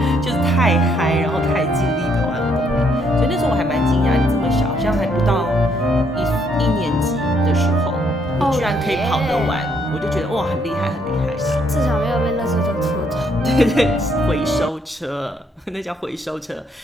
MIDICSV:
0, 0, Header, 1, 2, 480
1, 0, Start_track
1, 0, Tempo, 691244
1, 1619, Time_signature, 4, 2, 24, 8
1, 10197, End_track
2, 0, Start_track
2, 0, Title_t, "Pipe organ"
2, 0, Program_c, 0, 19
2, 0, Note_on_c, 0, 38, 65
2, 0, Note_on_c, 0, 50, 68
2, 0, Note_on_c, 0, 60, 65
2, 0, Note_on_c, 0, 82, 80
2, 105, Note_off_c, 0, 60, 0
2, 105, Note_off_c, 0, 82, 0
2, 129, Note_off_c, 0, 38, 0
2, 129, Note_off_c, 0, 50, 0
2, 191, Note_on_c, 0, 41, 66
2, 194, Note_on_c, 0, 77, 80
2, 195, Note_on_c, 0, 53, 69
2, 195, Note_on_c, 0, 62, 67
2, 341, Note_off_c, 0, 77, 0
2, 342, Note_off_c, 0, 62, 0
2, 431, Note_on_c, 0, 63, 72
2, 434, Note_on_c, 0, 80, 86
2, 533, Note_off_c, 0, 63, 0
2, 550, Note_on_c, 0, 65, 75
2, 581, Note_off_c, 0, 80, 0
2, 601, Note_off_c, 0, 41, 0
2, 604, Note_off_c, 0, 53, 0
2, 652, Note_off_c, 0, 65, 0
2, 666, Note_on_c, 0, 79, 88
2, 667, Note_on_c, 0, 39, 80
2, 668, Note_on_c, 0, 51, 74
2, 668, Note_on_c, 0, 67, 75
2, 814, Note_off_c, 0, 79, 0
2, 815, Note_off_c, 0, 39, 0
2, 816, Note_off_c, 0, 51, 0
2, 908, Note_on_c, 0, 38, 77
2, 909, Note_on_c, 0, 77, 92
2, 911, Note_on_c, 0, 50, 74
2, 1010, Note_off_c, 0, 77, 0
2, 1028, Note_on_c, 0, 75, 82
2, 1055, Note_off_c, 0, 38, 0
2, 1057, Note_off_c, 0, 50, 0
2, 1077, Note_off_c, 0, 67, 0
2, 1128, Note_off_c, 0, 75, 0
2, 1148, Note_on_c, 0, 65, 78
2, 1149, Note_on_c, 0, 48, 71
2, 1151, Note_on_c, 0, 36, 69
2, 1153, Note_on_c, 0, 79, 86
2, 1248, Note_off_c, 0, 65, 0
2, 1276, Note_on_c, 0, 63, 67
2, 1295, Note_off_c, 0, 48, 0
2, 1296, Note_off_c, 0, 36, 0
2, 1372, Note_off_c, 0, 63, 0
2, 1388, Note_on_c, 0, 46, 66
2, 1391, Note_on_c, 0, 34, 72
2, 1393, Note_on_c, 0, 62, 69
2, 1490, Note_off_c, 0, 62, 0
2, 1506, Note_on_c, 0, 60, 70
2, 1533, Note_off_c, 0, 46, 0
2, 1536, Note_off_c, 0, 34, 0
2, 1558, Note_off_c, 0, 79, 0
2, 1606, Note_off_c, 0, 60, 0
2, 1632, Note_on_c, 0, 38, 74
2, 1632, Note_on_c, 0, 58, 64
2, 1633, Note_on_c, 0, 50, 73
2, 1633, Note_on_c, 0, 77, 75
2, 1730, Note_off_c, 0, 77, 0
2, 1748, Note_on_c, 0, 75, 72
2, 1776, Note_off_c, 0, 38, 0
2, 1776, Note_off_c, 0, 58, 0
2, 1777, Note_off_c, 0, 50, 0
2, 1846, Note_off_c, 0, 75, 0
2, 1856, Note_on_c, 0, 74, 73
2, 1857, Note_on_c, 0, 36, 70
2, 1857, Note_on_c, 0, 48, 69
2, 1858, Note_on_c, 0, 58, 80
2, 1960, Note_off_c, 0, 74, 0
2, 1961, Note_off_c, 0, 58, 0
2, 1970, Note_on_c, 0, 60, 82
2, 1974, Note_on_c, 0, 75, 74
2, 2005, Note_off_c, 0, 48, 0
2, 2006, Note_off_c, 0, 36, 0
2, 2076, Note_off_c, 0, 60, 0
2, 2078, Note_off_c, 0, 75, 0
2, 2089, Note_on_c, 0, 62, 85
2, 2095, Note_on_c, 0, 34, 67
2, 2095, Note_on_c, 0, 46, 69
2, 2095, Note_on_c, 0, 77, 75
2, 2240, Note_off_c, 0, 62, 0
2, 2243, Note_off_c, 0, 34, 0
2, 2243, Note_off_c, 0, 46, 0
2, 2324, Note_on_c, 0, 50, 77
2, 2327, Note_on_c, 0, 38, 80
2, 2327, Note_on_c, 0, 63, 93
2, 2433, Note_off_c, 0, 63, 0
2, 2445, Note_on_c, 0, 62, 86
2, 2476, Note_off_c, 0, 50, 0
2, 2477, Note_off_c, 0, 38, 0
2, 2506, Note_off_c, 0, 77, 0
2, 2552, Note_off_c, 0, 62, 0
2, 2562, Note_on_c, 0, 81, 77
2, 2564, Note_on_c, 0, 36, 80
2, 2564, Note_on_c, 0, 60, 83
2, 2568, Note_on_c, 0, 48, 74
2, 2714, Note_off_c, 0, 81, 0
2, 2715, Note_off_c, 0, 60, 0
2, 2797, Note_on_c, 0, 79, 76
2, 2801, Note_on_c, 0, 58, 89
2, 2910, Note_off_c, 0, 58, 0
2, 2924, Note_on_c, 0, 62, 80
2, 2951, Note_off_c, 0, 79, 0
2, 2981, Note_off_c, 0, 36, 0
2, 2983, Note_off_c, 0, 48, 0
2, 3031, Note_off_c, 0, 62, 0
2, 3053, Note_on_c, 0, 60, 86
2, 3054, Note_on_c, 0, 33, 67
2, 3054, Note_on_c, 0, 45, 67
2, 3056, Note_on_c, 0, 77, 70
2, 3203, Note_off_c, 0, 60, 0
2, 3204, Note_off_c, 0, 33, 0
2, 3204, Note_off_c, 0, 45, 0
2, 3206, Note_off_c, 0, 77, 0
2, 3294, Note_on_c, 0, 64, 77
2, 3296, Note_on_c, 0, 76, 66
2, 3298, Note_on_c, 0, 31, 67
2, 3299, Note_on_c, 0, 43, 61
2, 3400, Note_off_c, 0, 76, 0
2, 3419, Note_on_c, 0, 74, 72
2, 3445, Note_off_c, 0, 64, 0
2, 3447, Note_off_c, 0, 31, 0
2, 3448, Note_off_c, 0, 43, 0
2, 3522, Note_off_c, 0, 74, 0
2, 3529, Note_on_c, 0, 45, 65
2, 3532, Note_on_c, 0, 72, 64
2, 3533, Note_on_c, 0, 33, 65
2, 3534, Note_on_c, 0, 65, 81
2, 3639, Note_off_c, 0, 65, 0
2, 3655, Note_on_c, 0, 67, 80
2, 3682, Note_off_c, 0, 45, 0
2, 3683, Note_off_c, 0, 72, 0
2, 3684, Note_off_c, 0, 33, 0
2, 3760, Note_off_c, 0, 67, 0
2, 3772, Note_on_c, 0, 34, 58
2, 3773, Note_on_c, 0, 65, 78
2, 3774, Note_on_c, 0, 46, 59
2, 3775, Note_on_c, 0, 74, 64
2, 3923, Note_off_c, 0, 34, 0
2, 3924, Note_off_c, 0, 65, 0
2, 3925, Note_off_c, 0, 46, 0
2, 3926, Note_off_c, 0, 74, 0
2, 4024, Note_on_c, 0, 36, 64
2, 4024, Note_on_c, 0, 48, 65
2, 4024, Note_on_c, 0, 75, 66
2, 4025, Note_on_c, 0, 60, 80
2, 4171, Note_off_c, 0, 36, 0
2, 4172, Note_off_c, 0, 48, 0
2, 4172, Note_off_c, 0, 60, 0
2, 4172, Note_off_c, 0, 75, 0
2, 4260, Note_on_c, 0, 33, 63
2, 4261, Note_on_c, 0, 45, 67
2, 4262, Note_on_c, 0, 63, 80
2, 4263, Note_on_c, 0, 77, 70
2, 4365, Note_off_c, 0, 77, 0
2, 4382, Note_on_c, 0, 81, 66
2, 4409, Note_off_c, 0, 33, 0
2, 4410, Note_off_c, 0, 45, 0
2, 4411, Note_off_c, 0, 63, 0
2, 4485, Note_off_c, 0, 81, 0
2, 4497, Note_on_c, 0, 34, 65
2, 4497, Note_on_c, 0, 46, 61
2, 4500, Note_on_c, 0, 62, 81
2, 4500, Note_on_c, 0, 82, 69
2, 4648, Note_off_c, 0, 34, 0
2, 4648, Note_off_c, 0, 46, 0
2, 4650, Note_off_c, 0, 62, 0
2, 4740, Note_on_c, 0, 50, 64
2, 4743, Note_on_c, 0, 38, 63
2, 4744, Note_on_c, 0, 60, 77
2, 4847, Note_off_c, 0, 60, 0
2, 4864, Note_on_c, 0, 58, 70
2, 4891, Note_off_c, 0, 50, 0
2, 4893, Note_off_c, 0, 38, 0
2, 4916, Note_off_c, 0, 82, 0
2, 4968, Note_off_c, 0, 58, 0
2, 4982, Note_on_c, 0, 81, 58
2, 4983, Note_on_c, 0, 62, 71
2, 4985, Note_on_c, 0, 41, 63
2, 4988, Note_on_c, 0, 53, 60
2, 5087, Note_off_c, 0, 81, 0
2, 5109, Note_on_c, 0, 79, 61
2, 5212, Note_off_c, 0, 79, 0
2, 5236, Note_on_c, 0, 77, 57
2, 5337, Note_off_c, 0, 77, 0
2, 5357, Note_on_c, 0, 75, 60
2, 5402, Note_off_c, 0, 62, 0
2, 5404, Note_off_c, 0, 41, 0
2, 5405, Note_off_c, 0, 53, 0
2, 5458, Note_off_c, 0, 75, 0
2, 5482, Note_on_c, 0, 72, 58
2, 5483, Note_on_c, 0, 39, 65
2, 5488, Note_on_c, 0, 51, 67
2, 5630, Note_off_c, 0, 39, 0
2, 5633, Note_off_c, 0, 51, 0
2, 5727, Note_on_c, 0, 36, 56
2, 5732, Note_on_c, 0, 48, 64
2, 5826, Note_off_c, 0, 36, 0
2, 5828, Note_off_c, 0, 48, 0
2, 5848, Note_on_c, 0, 38, 62
2, 5848, Note_on_c, 0, 50, 58
2, 5894, Note_off_c, 0, 72, 0
2, 5946, Note_off_c, 0, 38, 0
2, 5947, Note_off_c, 0, 50, 0
2, 5965, Note_on_c, 0, 39, 60
2, 5966, Note_on_c, 0, 79, 54
2, 5972, Note_on_c, 0, 51, 63
2, 6112, Note_off_c, 0, 39, 0
2, 6117, Note_off_c, 0, 51, 0
2, 6206, Note_on_c, 0, 53, 68
2, 6208, Note_on_c, 0, 41, 68
2, 6306, Note_off_c, 0, 53, 0
2, 6307, Note_off_c, 0, 41, 0
2, 6321, Note_on_c, 0, 39, 65
2, 6322, Note_on_c, 0, 51, 70
2, 6378, Note_off_c, 0, 79, 0
2, 6424, Note_off_c, 0, 39, 0
2, 6424, Note_off_c, 0, 51, 0
2, 6439, Note_on_c, 0, 78, 66
2, 6444, Note_on_c, 0, 50, 71
2, 6445, Note_on_c, 0, 38, 73
2, 6593, Note_off_c, 0, 38, 0
2, 6593, Note_off_c, 0, 50, 0
2, 6687, Note_on_c, 0, 36, 74
2, 6688, Note_on_c, 0, 48, 69
2, 6789, Note_off_c, 0, 36, 0
2, 6789, Note_off_c, 0, 48, 0
2, 6804, Note_on_c, 0, 51, 68
2, 6807, Note_on_c, 0, 39, 65
2, 6856, Note_off_c, 0, 78, 0
2, 6907, Note_off_c, 0, 51, 0
2, 6909, Note_off_c, 0, 39, 0
2, 6924, Note_on_c, 0, 74, 62
2, 6925, Note_on_c, 0, 38, 71
2, 6928, Note_on_c, 0, 50, 68
2, 7074, Note_off_c, 0, 38, 0
2, 7074, Note_off_c, 0, 74, 0
2, 7076, Note_off_c, 0, 50, 0
2, 7172, Note_on_c, 0, 54, 65
2, 7173, Note_on_c, 0, 72, 58
2, 7175, Note_on_c, 0, 42, 69
2, 7319, Note_off_c, 0, 54, 0
2, 7319, Note_off_c, 0, 72, 0
2, 7321, Note_off_c, 0, 42, 0
2, 7411, Note_on_c, 0, 74, 75
2, 7412, Note_on_c, 0, 43, 68
2, 7413, Note_on_c, 0, 55, 66
2, 7558, Note_off_c, 0, 43, 0
2, 7558, Note_off_c, 0, 74, 0
2, 7559, Note_off_c, 0, 55, 0
2, 7656, Note_on_c, 0, 70, 66
2, 7658, Note_on_c, 0, 36, 61
2, 7659, Note_on_c, 0, 48, 65
2, 7754, Note_off_c, 0, 70, 0
2, 7778, Note_on_c, 0, 72, 71
2, 7802, Note_off_c, 0, 36, 0
2, 7803, Note_off_c, 0, 48, 0
2, 7875, Note_off_c, 0, 72, 0
2, 7895, Note_on_c, 0, 50, 68
2, 7896, Note_on_c, 0, 74, 79
2, 7898, Note_on_c, 0, 38, 69
2, 8040, Note_off_c, 0, 74, 0
2, 8138, Note_on_c, 0, 75, 86
2, 8233, Note_off_c, 0, 75, 0
2, 8253, Note_on_c, 0, 74, 78
2, 8300, Note_off_c, 0, 50, 0
2, 8302, Note_off_c, 0, 38, 0
2, 8350, Note_off_c, 0, 74, 0
2, 8376, Note_on_c, 0, 72, 86
2, 8377, Note_on_c, 0, 39, 78
2, 8378, Note_on_c, 0, 51, 75
2, 8519, Note_off_c, 0, 72, 0
2, 8520, Note_off_c, 0, 39, 0
2, 8521, Note_off_c, 0, 51, 0
2, 8601, Note_on_c, 0, 41, 72
2, 8602, Note_on_c, 0, 70, 86
2, 8608, Note_on_c, 0, 53, 80
2, 8703, Note_off_c, 0, 70, 0
2, 8727, Note_on_c, 0, 74, 82
2, 8748, Note_off_c, 0, 41, 0
2, 8753, Note_off_c, 0, 53, 0
2, 8826, Note_off_c, 0, 74, 0
2, 8841, Note_on_c, 0, 39, 72
2, 8842, Note_on_c, 0, 51, 69
2, 8843, Note_on_c, 0, 72, 81
2, 8941, Note_off_c, 0, 39, 0
2, 8942, Note_off_c, 0, 51, 0
2, 8952, Note_on_c, 0, 38, 68
2, 8954, Note_on_c, 0, 50, 69
2, 8988, Note_off_c, 0, 72, 0
2, 9056, Note_off_c, 0, 38, 0
2, 9057, Note_off_c, 0, 50, 0
2, 9071, Note_on_c, 0, 48, 67
2, 9073, Note_on_c, 0, 75, 78
2, 9074, Note_on_c, 0, 36, 65
2, 9175, Note_off_c, 0, 48, 0
2, 9176, Note_off_c, 0, 36, 0
2, 9194, Note_on_c, 0, 34, 67
2, 9197, Note_on_c, 0, 46, 69
2, 9221, Note_off_c, 0, 75, 0
2, 9296, Note_off_c, 0, 34, 0
2, 9298, Note_off_c, 0, 46, 0
2, 9305, Note_on_c, 0, 48, 82
2, 9308, Note_on_c, 0, 79, 71
2, 9309, Note_on_c, 0, 36, 81
2, 9309, Note_on_c, 0, 60, 74
2, 9456, Note_off_c, 0, 48, 0
2, 9457, Note_off_c, 0, 79, 0
2, 9458, Note_off_c, 0, 36, 0
2, 9458, Note_off_c, 0, 60, 0
2, 9543, Note_on_c, 0, 77, 62
2, 9544, Note_on_c, 0, 31, 74
2, 9545, Note_on_c, 0, 43, 71
2, 9545, Note_on_c, 0, 62, 66
2, 9649, Note_off_c, 0, 31, 0
2, 9650, Note_off_c, 0, 43, 0
2, 9663, Note_on_c, 0, 44, 79
2, 9667, Note_on_c, 0, 32, 76
2, 9694, Note_off_c, 0, 62, 0
2, 9694, Note_off_c, 0, 77, 0
2, 9769, Note_off_c, 0, 44, 0
2, 9771, Note_off_c, 0, 32, 0
2, 9783, Note_on_c, 0, 34, 71
2, 9784, Note_on_c, 0, 63, 69
2, 9785, Note_on_c, 0, 46, 76
2, 9786, Note_on_c, 0, 75, 68
2, 9934, Note_off_c, 0, 34, 0
2, 9935, Note_off_c, 0, 46, 0
2, 9935, Note_off_c, 0, 75, 0
2, 10013, Note_on_c, 0, 74, 71
2, 10016, Note_on_c, 0, 48, 83
2, 10017, Note_on_c, 0, 36, 85
2, 10125, Note_off_c, 0, 48, 0
2, 10126, Note_off_c, 0, 36, 0
2, 10145, Note_on_c, 0, 46, 78
2, 10149, Note_on_c, 0, 34, 76
2, 10167, Note_off_c, 0, 74, 0
2, 10197, Note_off_c, 0, 34, 0
2, 10197, Note_off_c, 0, 46, 0
2, 10197, Note_off_c, 0, 63, 0
2, 10197, End_track
0, 0, End_of_file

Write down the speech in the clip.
就是太嗨，然后太尽力跑完五公里，所以那时候我还蛮惊讶，你这么小，好像还不到一一年级的时候。你居然可以跑得完，oh, 我就觉得哇，很厉害，很厉害这样。至少没有被垃圾车拖走。对对， 回收车， 那叫回收车。